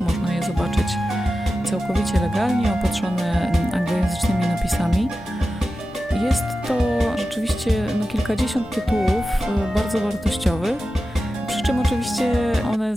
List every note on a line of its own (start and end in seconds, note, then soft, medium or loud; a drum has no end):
0.08 0.74 C#3 medium
0.08 0.54 G#3 medium
0.08 0.55 A#3 medium
0.08 0.24 F4 soft
0.08 0.55 F4 medium
0.08 0.24 A#4 medium
0.08 0.25 C#5 soft
0.08 0.25 F5 soft
0.08 kick medium
0.08 cross-stick medium
0.08 closed hi-hat medium
0.26 0.40 A#4 soft
0.26 0.41 C#5 medium
0.26 0.41 F5 medium
0.26 closed hi-hat soft
0.41 0.47 F5 medium
0.41 muted cavaquinho stroke soft
0.41 cross-stick medium
0.41 closed hi-hat soft
0.55 1.05 G#3 medium
0.55 1.05 A#3 medium
0.55 1.05 F4 medium
0.55 0.75 A#4 medium
0.55 0.75 C#5 medium
0.55 0.74 F5 medium
0.55 1.11 G#5 loud
0.55 kick medium
0.55 closed hi-hat soft
0.77 1.43 G#2 medium
0.77 1.09 F4 soft
0.77 1.09 A#4 soft
0.77 1.10 C#5 soft
0.77 1.11 F5 soft
0.77 kick medium
0.77 cross-stick medium
0.77 closed hi-hat medium
1.09 1.40 G#3 medium
1.09 1.41 A#3 medium
1.09 1.27 F4 medium
1.09 1.41 F4 medium
1.09 1.27 A#4 medium
1.09 1.26 C#5 medium
1.09 1.25 F5 medium
1.09 1.27 F#5 medium
1.09 cross-stick medium
1.09 closed hi-hat soft
1.25 1.44 A#4 soft
1.25 1.44 C#5 medium
1.25 1.62 F5 medium
1.25 1.44 F5 medium
1.25 kick medium
1.25 closed hi-hat soft
1.46 2.13 C#3 medium
1.46 1.93 G#3 medium
1.46 1.93 A#3 medium
1.46 1.62 F4 soft
1.46 1.94 F4 medium
1.46 1.62 A#4 soft
1.46 1.63 C#5 medium
1.46 1.63 F5 medium
1.46 kick medium
1.46 cross-stick medium
1.46 closed hi-hat medium
1.64 1.78 A#4 medium
1.64 1.79 C#5 medium
1.64 1.79 F5 medium
1.64 cross-stick medium
1.78 1.96 F5 medium
1.78 muted cavaquinho stroke soft
1.78 closed hi-hat soft
1.94 2.43 G#3 medium
1.94 2.43 A#3 medium
1.94 2.44 F4 medium
1.94 2.31 A#4 medium
1.94 2.30 C#5 medium
1.94 2.29 F5 medium
1.94 2.49 G#5 loud
1.94 kick medium
1.94 cross-stick medium
1.94 closed hi-hat soft
2.15 2.81 G#2 medium
2.15 kick medium
2.15 closed hi-hat medium
2.33 2.47 A#4 medium
2.33 2.47 C#5 medium
2.33 2.48 F5 medium
2.33 cross-stick medium
2.47 2.70 G#3 medium
2.47 2.70 A#3 medium
2.47 2.65 F4 soft
2.47 2.70 F4 medium
2.47 2.64 A#4 soft
2.47 2.63 C#5 soft
2.47 2.62 F5 medium
2.47 2.62 F#5 medium
2.47 closed hi-hat soft
2.63 2.82 A#4 soft
2.63 2.82 C#5 medium
2.63 2.97 F5 medium
2.63 2.81 F5 medium
2.63 kick medium
2.63 cross-stick medium
2.84 3.50 A#2 medium
2.84 3.31 F3 medium
2.84 3.31 G#3 medium
2.84 3.00 D4 medium
2.84 3.31 D4 medium
2.84 3.00 A#4 soft
2.84 3.01 D5 soft
2.84 3.01 G#5 medium
2.84 kick medium
2.84 cross-stick medium
2.84 closed hi-hat medium
3.02 3.16 A#4 medium
3.02 3.17 D5 medium
3.02 3.17 G#5 medium
3.17 3.33 D5 medium
3.17 muted cavaquinho stroke soft
3.17 cross-stick medium
3.17 closed hi-hat medium
3.31 3.82 F3 medium
3.31 3.82 G#3 medium
3.31 3.82 D4 medium
3.31 3.51 A#4 medium
3.31 3.51 D5 medium
3.31 3.72 F5 medium
3.31 3.50 G#5 medium
3.31 kick medium
3.53 4.20 F2 medium
3.53 3.85 D4 soft
3.53 3.85 A#4 soft
3.53 3.86 D5 soft
3.53 3.87 G#5 medium
3.53 kick medium
3.53 cross-stick medium
3.53 closed hi-hat medium
3.71 3.87 D5 medium
3.86 4.08 F3 medium
3.86 4.09 G#3 medium
3.86 4.03 D4 medium
3.86 4.09 D4 medium
3.86 4.03 A#4 medium
3.86 4.02 D5 medium
3.86 4.03 D#5 medium
3.86 4.01 G#5 medium
3.86 cross-stick medium
3.86 closed hi-hat soft
4.01 4.21 A#4 soft
4.01 4.20 D5 medium
4.01 5.25 F5 medium
4.01 4.20 G#5 medium
4.01 kick medium
4.22 4.89 A#2 medium
4.22 4.56 F3 medium
4.22 4.56 G#3 medium
4.22 4.39 D4 soft
4.22 4.56 D4 medium
4.22 4.39 A#4 soft
4.22 4.39 D5 medium
4.22 4.39 G#5 soft
4.22 kick medium
4.22 cross-stick medium
4.22 closed hi-hat medium
4.41 4.54 A#4 soft
4.41 4.55 D5 medium
4.41 4.55 G#5 medium
4.41 cross-stick medium
4.55 muted cavaquinho stroke soft
4.55 closed hi-hat soft
4.71 5.20 F3 medium
4.71 5.20 G#3 medium
4.71 5.20 D4 medium
4.71 5.07 A#4 medium
4.71 5.07 D5 medium
4.71 5.06 G#5 medium
4.71 kick medium
4.71 cross-stick medium
4.71 closed hi-hat soft
4.92 5.58 F2 medium
4.92 kick medium
4.92 closed hi-hat medium
5.09 5.24 A#4 soft
5.09 5.25 D5 medium
5.09 5.25 G#5 medium
5.09 cross-stick medium
5.09 closed hi-hat soft
5.25 5.56 F3 soft
5.25 5.56 G#3 medium
5.25 5.42 D4 soft
5.25 5.56 D4 medium
5.25 5.40 A#4 soft
5.25 5.39 D5 medium
5.25 5.38 G#5 medium
5.25 closed hi-hat soft
5.40 5.59 A#4 soft
5.40 5.58 D5 medium
5.40 5.58 G#5 medium
5.40 kick medium
5.40 cross-stick medium
5.60 6.27 D#3 medium
5.60 5.94 A#3 medium
5.60 5.77 D4 soft
5.60 5.94 D4 medium
5.60 5.77 G4 soft
5.60 5.95 G4 medium
5.60 5.78 D5 soft
5.60 5.77 D#5 soft
5.60 kick medium
5.60 cross-stick medium
5.60 closed hi-hat medium
5.79 5.92 G4 medium
5.79 5.93 D5 medium
5.79 5.93 D#5 medium
5.79 closed hi-hat soft
5.93 6.13 D5 medium
5.93 muted cavaquinho stroke soft
5.93 cross-stick medium
5.93 closed hi-hat soft
6.09 6.58 A#3 medium
6.09 6.59 D4 medium
6.09 6.28 G4 medium
6.09 6.59 G4 medium
6.09 6.27 D5 medium
6.09 6.28 D#5 medium
6.09 6.67 F5 medium
6.09 kick medium
6.09 closed hi-hat soft
6.30 6.96 A#2 medium
6.30 6.62 G4 soft
6.30 6.63 D5 soft
6.30 6.63 D#5 soft
6.30 kick medium
6.30 cross-stick medium
6.30 closed hi-hat medium
6.63 6.93 A#3 medium
6.63 6.80 D4 medium
6.63 6.93 D4 medium
6.63 6.79 G4 medium
6.63 6.94 G4 medium
6.63 6.77 D5 medium
6.63 6.78 D#5 medium
6.63 6.82 D#5 medium
6.63 cross-stick medium
6.63 closed hi-hat soft
6.78 6.97 G4 soft
6.78 6.96 D5 medium
6.78 6.97 D#5 medium
6.78 kick medium
6.78 closed hi-hat soft
6.83 7.48 D5 medium
6.98 7.65 D#3 medium
6.98 7.46 A#3 medium
6.98 7.15 D4 soft
6.98 7.46 D4 medium
6.98 7.15 G4 soft
6.98 7.47 G4 medium
6.98 7.16 D5 soft
6.98 7.16 D#5 medium
6.98 kick medium
6.98 cross-stick medium
6.98 closed hi-hat medium
7.17 7.32 G4 soft
7.17 7.32 D5 medium
7.17 7.32 D#5 medium
7.17 cross-stick medium
7.32 muted cavaquinho stroke soft
7.32 closed hi-hat soft
7.47 7.97 A#3 medium
7.47 7.84 G4 medium
7.47 7.97 G4 medium
7.47 7.83 D5 medium
7.47 7.83 D#5 medium
7.47 kick medium
7.47 cross-stick medium
7.47 closed hi-hat soft
7.68 8.34 A#2 medium
7.68 kick medium
7.68 closed hi-hat medium
7.87 8.01 G4 medium
7.87 8.03 D5 medium
7.87 8.02 D#5 medium
7.87 cross-stick medium
8.01 8.23 A#3 soft
8.01 8.19 D4 soft
8.01 8.23 D4 medium
8.01 8.23 G4 medium
8.01 8.18 G4 soft
8.01 8.16 D5 soft
8.01 8.17 D#5 medium
8.01 closed hi-hat soft
8.17 8.36 G4 medium
8.17 8.35 D5 medium
8.17 8.36 D#5 medium
8.17 kick medium
8.17 cross-stick medium
8.37 9.04 F2 medium
8.37 8.84 D#3 medium
8.37 8.84 A3 medium
8.37 8.85 C4 medium
8.37 8.54 D#4 soft
8.37 8.55 A4 soft
8.37 8.55 C5 medium
8.37 8.55 F5 medium
8.37 kick medium
8.37 cross-stick medium
8.37 closed hi-hat medium
8.57 8.70 A4 soft
8.57 8.71 C5 medium
8.57 8.71 F5 medium
8.72 8.86 D#5 medium
8.72 muted cavaquinho stroke soft
8.72 cross-stick medium
8.72 closed hi-hat soft
8.86 9.35 D#3 medium
8.86 9.35 A3 medium
8.86 9.35 C4 medium
8.86 9.06 A4 soft
8.86 9.05 C5 medium
8.86 9.05 F5 medium
8.86 9.37 F#5 loud
8.86 kick medium
9.06 9.73 C3 medium
9.06 9.39 D#4 soft
9.06 9.40 A4 soft
9.06 9.41 C5 soft
9.06 kick medium
9.06 cross-stick medium
9.06 closed hi-hat medium
9.40 9.70 D#3 medium
9.40 9.71 A3 medium
9.40 9.70 C4 medium
9.40 9.57 D#4 medium
9.40 9.57 A4 medium
9.40 9.57 C5 medium
9.40 9.47 F5 medium
9.40 9.56 F5 medium
9.40 cross-stick medium
9.40 closed hi-hat soft
9.57 9.75 A4 medium
9.57 9.75 C5 medium
9.57 10.24 D#5 medium
9.57 9.74 F5 medium
9.57 kick medium
9.76 10.43 F2 medium
9.76 10.23 D#3 medium
9.76 10.24 A3 medium
9.76 10.24 C4 medium
9.76 9.93 D#4 soft
9.76 9.93 A4 soft
9.76 9.93 C5 medium
9.76 9.94 F5 soft
9.76 kick medium
9.76 cross-stick medium
9.76 closed hi-hat medium
9.95 10.10 A4 soft
9.95 10.11 C5 medium
9.95 10.11 F5 medium
9.95 cross-stick medium
10.10 muted cavaquinho stroke soft
10.10 closed hi-hat soft
10.25 10.73 D#3 medium
10.25 10.74 A3 medium
10.25 10.74 C4 medium
10.25 10.61 A4 medium
10.25 10.61 C5 medium
10.25 10.60 F5 medium
10.25 kick medium
10.25 cross-stick medium
10.25 closed hi-hat soft
10.46 11.12 C3 medium
10.46 kick medium
10.46 closed hi-hat medium
10.64 10.79 A4 soft
10.64 10.80 C5 medium
10.64 10.80 F5 medium
10.64 cross-stick medium
10.64 closed hi-hat soft
10.79 11.00 D#3 soft
10.79 11.00 A3 medium
10.79 11.00 C4 medium
10.79 10.96 D#4 medium
10.79 10.96 A4 medium
10.79 10.96 C5 medium
10.79 10.94 F5 medium
10.79 closed hi-hat soft
10.95 11.14 A4 medium
10.95 11.13 C5 medium
10.95 11.13 F5 medium
10.95 kick medium
10.95 cross-stick medium
11.14 11.81 A#2 medium
11.14 11.44 F3 medium
11.14 11.44 G#3 medium
11.14 11.45 C#4 medium
11.14 11.32 A#4 medium
11.14 11.32 C#5 soft
11.14 11.32 F5 soft
11.14 kick medium
11.14 cross-stick medium
11.14 closed hi-hat medium
11.18 11.33 G#5 medium
11.34 11.49 C#5 medium
11.34 11.49 F5 medium
11.34 11.49 G#5 medium
11.34 closed hi-hat soft
11.47 11.82 F3 medium
11.47 11.82 G#3 medium
11.47 11.82 C#4 medium
11.47 11.63 F5 medium
11.47 muted cavaquinho stroke soft
11.47 cross-stick medium
11.47 closed hi-hat medium
11.64 11.83 C#5 medium
11.64 11.82 F5 medium
11.64 11.81 G#5 medium
11.64 12.14 G#5 loud
11.64 kick medium
11.64 closed hi-hat soft
11.83 12.50 F2 medium
11.83 12.17 A#4 soft
11.83 12.17 C#5 soft
11.83 12.18 F5 medium
11.83 12.19 G#5 soft
11.83 kick loud
11.83 cross-stick medium
11.83 closed hi-hat medium
12.03 12.49 F3 medium
12.03 12.49 G#3 medium
12.03 12.49 C#4 medium
12.17 12.35 A#4 medium
12.17 12.35 C#5 medium
12.17 12.35 F5 medium
12.17 12.34 F5 medium
12.17 12.33 G#5 medium
12.17 cross-stick medium
12.17 closed hi-hat soft
12.33 12.52 C#5 medium
12.33 12.69 D#5 medium
12.33 12.52 F5 medium
12.33 12.51 G#5 medium
12.33 kick medium
12.33 closed hi-hat soft
12.53 12.77 A#2 medium
12.53 12.77 F3 medium
12.53 12.77 G#3 medium
12.53 12.77 C#4 medium
12.53 12.70 A#4 medium
12.53 12.71 C#5 soft
12.53 12.71 F5 soft
12.53 12.71 G#5 medium
12.53 kick medium
12.53 cross-stick medium
12.53 closed hi-hat medium
12.73 12.77 G#5 medium
12.73 cross-stick medium